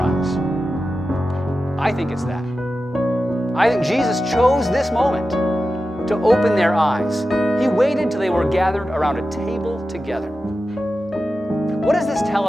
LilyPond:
<<
  \new Staff \with { instrumentName = "Grand piano" } { \time 6/8 \key b \major \tempo 4. = 58 << { fis'2 r4 | r8 b'8 cis''4 dis''8 fis''8 | fis''8 dis''8 cis''8 cis''4 r8 | dis''4. dis''4. |
cis''2 r4 | r8 cis''8 dis''4 e''8 gis''8 | } \\ { b2 r4 | r2. | ais'4. r4. | b'4. b'4. |
g'2 r4 | r2. | } >> }
  \new Staff \with { instrumentName = "Grand piano" } { \time 6/8 \key b \major <fis,, fis,>8 dis8 fis,8 <fis,, fis,>8 cis8 ais8 | b,4 <fis b dis'>8 <fis b dis'>4 <fis b dis'>8 | dis,4 <fis ais dis'>8 <fis ais dis'>4 <fis ais dis'>8 | gis,4 <gis b dis'>8 <gis b dis'>4 <gis b dis'>8 |
dis,4 <g cis' dis'>8 <g cis' dis'>4 <g cis' dis'>8 | gis,4 <gis ais dis'>8 <dis gis ais>4 <gis ais dis'>8 | }
>>